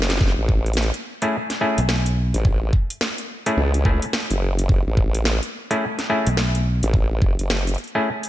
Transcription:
Already playing: F#1
0.02 snare
0.10 snare, closed hi-hat
0.17 F#1, kick, snare
0.21 snare
0.26 snare
0.38 A1
0.49 kick
0.66 closed hi-hat
0.73 snare, closed hi-hat
0.82 closed hi-hat
0.94 closed hi-hat
1.22 A3 C#4 E4 G#4, cross-stick, closed hi-hat
1.50 snare, closed hi-hat
1.61 A3 C#4 E4 G#4
1.78 B1, closed hi-hat
1.89 snare
2.06 closed hi-hat
2.34 A1, closed hi-hat
2.45 kick
2.73 kick
2.90 closed hi-hat
3.01 snare
3.18 closed hi-hat
3.46 A3 C#4 E4 G#4, cross-stick, closed hi-hat
3.57 C#2
3.74 closed hi-hat
3.85 A3 C#4 E4 G#4, kick
4.02 closed hi-hat
4.13 snare
4.31 F#1, closed hi-hat
4.59 closed hi-hat
4.69 F#1, kick
4.87 A1
4.97 kick
5.15 closed hi-hat
5.25 snare
5.43 closed hi-hat
5.71 A3 C#4 E4 G#4, cross-stick, closed hi-hat
5.73 cross-stick
5.76 cross-stick
5.79 cross-stick
5.82 cross-stick
5.86 cross-stick
5.90 cross-stick
5.94 cross-stick
5.99 snare, closed hi-hat
6.10 A3 C#4 E4 G#4
6.27 B1, closed hi-hat
6.37 snare
6.55 closed hi-hat
6.83 A1, closed hi-hat
6.94 kick
7.22 F#1, kick
7.39 F#1, closed hi-hat
7.50 snare
7.67 closed hi-hat
7.75 closed hi-hat
7.78 closed hi-hat
7.84 closed hi-hat
7.88 closed hi-hat
7.95 A3 C#4 E4 G#4, cross-stick
8.23 closed hi-hat
8.25 closed hi-hat

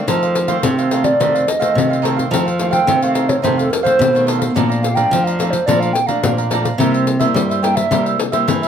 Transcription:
Already playing: D#3 A3 C4
0.07 F2 F3 D#4 A4 C5 F5, pandeiro
0.23 A4 C5 F5, pandeiro
0.35 muted cavaquinho stroke, pandeiro
0.48 D#3 A3 C4 A4 C5 F5, pandeiro
0.63 C3, pandeiro
0.78 A4 C5 F5, pandeiro
0.91 D#3 A3 C4 D#4 A4 C5 F5, pandeiro
1.04 D5, pandeiro
1.20 F2 C3 D#3 A3 C4 D#4 A4 C5 F5, pandeiro
1.34 A4 C5 F5, pandeiro
1.47 D#5, muted cavaquinho stroke, pandeiro
1.60 D#3 A3 C4 A4 C5 F5, pandeiro
1.75 C3, pandeiro
1.90 A4 C5 F5, pandeiro
2.02 D#3 A3 C4 D#4 A4 C5 F5, pandeiro
2.16 A4 C5 F5, pandeiro
2.31 F2 D#3 F3 A3 C4 D#4 A4 C5 F5, pandeiro
2.46 A4 C5 F5, pandeiro
2.58 D#3 A3 C4 F5, muted cavaquinho stroke, pandeiro
2.71 A4 C5 F5 G5, pandeiro
2.87 C3, pandeiro
3.01 D#3 A3 C4 A4 C5 F5, pandeiro
3.14 D#4 A4 C5 F5, pandeiro
3.29 C#5, pandeiro
3.42 F2 C3 D#3 A3 C4 D#4 A4 C5 F5, pandeiro
3.57 A4 C5 F5, pandeiro
3.70 A#4, muted cavaquinho stroke, pandeiro
3.83 D#3 A3 C4 A4 C5 F5, pandeiro
3.99 B2, pandeiro
4.13 D#3 A3 A4 C5 F5, pandeiro
4.27 D#4 A4 C5 F5, pandeiro
4.39 A4 C5 F5, pandeiro
4.55 A#2 F3 A3 D4 A4 D5 F5 A#5, pandeiro
4.69 D5 F5 A#5, pandeiro
4.81 F5, muted cavaquinho stroke, pandeiro
4.94 F3 A3 D4 D5 F5 G5 A#5, pandeiro
5.11 F2 F3, pandeiro
5.24 F5 A#5, pandeiro
5.28 D5
5.39 F3 A3 D4 A4 D5 F5 A#5, pandeiro
5.50 C5, pandeiro
5.66 A#2 F3 A3 D4 A4 D5 F5 A#5, pandeiro
5.80 D5 F5 A#5, pandeiro
5.93 G5, muted cavaquinho stroke, pandeiro
6.06 F3 A3 D4 D5 F5 A#5, pandeiro
6.23 F2 A#2, pandeiro
6.37 D5 F5 A#5, pandeiro
6.50 F3 A3 D4 A4 D5 F5 A#5, pandeiro
6.63 D5 F5 A#5, pandeiro
6.78 C3 G3 A#3 E4 A#4 C5 E5, pandeiro
6.93 A#4 C5 E5, pandeiro
7.07 muted cavaquinho stroke, pandeiro
7.19 G3 A#3 E4 A#4 C5 E5, pandeiro
7.34 G2 G3, pandeiro
7.49 A#4 C5 E5, pandeiro
7.62 G3 A#3 E4 A#4 C5 E5 G5, pandeiro
7.75 E5, pandeiro
7.91 C3 G3 A#3 E4 A#4 C5 E5, pandeiro
8.06 A#4 C5 E5, pandeiro
8.19 muted cavaquinho stroke, pandeiro
8.32 G3 A#3 E4 A#4 C5 E5, pandeiro
8.48 G2 E3, pandeiro
8.62 A#4 C5 E5, pandeiro

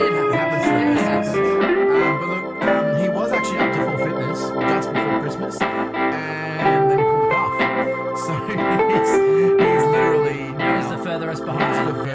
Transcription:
Already playing: E2 F3 D4 E4 G#5
0.00 G#4
0.33 E4
0.63 F2 G#3 D4 F4
0.95 E3 G#3 D4 F4
1.00 G#3
1.33 G3 A3 B3
1.38 C4 D4
1.43 E4
1.47 F4 G4
1.52 A4 B4
1.58 E2 A2 G3 C5 D5
1.62 G3 C4 E4 A4
1.69 G4
1.94 G3 C4 E4
2.01 C5
2.61 D2 G3 C4 E4
2.67 D5
3.33 C5
3.59 C2 A2 G3 C4 E4
4.61 B1 G3 C4 E4
4.95 A2 G3 C4 E4
5.61 A1 A2 G3 C4 E4 G4 A4
5.94 G3 C4 E4
6.59 C2 G3 C4 E4
6.66 G4
6.98 A4
7.31 C5
7.59 B1 A2 G3 C4 E4
8.58 A1 G3 C4 E4
8.79 A4
8.93 A2 G3 C4 E4
9.14 G4
9.59 C2 A2 G3 C4 E4 G4 A4
9.64 A4
9.93 G3 C4 E4
10.59 D2 G3 C4 E4
11.59 E2 A2 G3 C4 E4

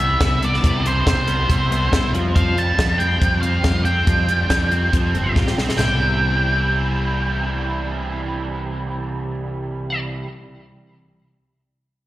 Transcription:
Already playing: C2 E3 G3 E5
0.00 G3 B3
0.20 C2 G3 B3 E4, kick, snare, closed hi-hat
0.42 G3 B3 D5, closed hi-hat
0.54 snare
0.62 C2 C3 G3 B3 E4, kick, closed hi-hat
0.85 E3 G3 B3 C5, closed hi-hat
1.06 G3 B3 C5, kick, snare, closed hi-hat
1.27 G3 B3, closed hi-hat
1.49 C2 E3 G3 B3, kick, closed hi-hat
1.70 G3 B3, closed hi-hat
1.91 G3 B3 E4, kick, snare, closed hi-hat
2.13 F2 F3 G3 C4 F4, closed hi-hat
2.34 F3 G3 C4 F4 F5, kick, closed hi-hat
2.56 G3 C4 A5, closed hi-hat
2.78 F2 G3 C4, kick, snare, closed hi-hat
2.99 G3 C4 G5, closed hi-hat
3.20 F2 F3 G3 C4, kick, closed hi-hat
3.42 G3 C4 F5, closed hi-hat
3.63 F2 G3 C4 F4 G4, kick, snare, closed hi-hat
3.85 G3 C4 G5, closed hi-hat
4.07 F2 F3 G3 C4 F4, kick, closed hi-hat
4.28 G3, closed hi-hat
4.50 F2 G3 C4, kick, snare, closed hi-hat
4.71 G3 C4, closed hi-hat
4.92 F2 F3 G3 C4, kick, closed hi-hat
5.14 G1 G3 C4, closed hi-hat
5.34 A1 G3 C4 F4 G4, kick, snare
5.47 snare
5.57 B1 G3 C4, snare
5.69 snare
5.78 C2 C3 E3 G3 B3 E4 G5, snare, floor tom, crash

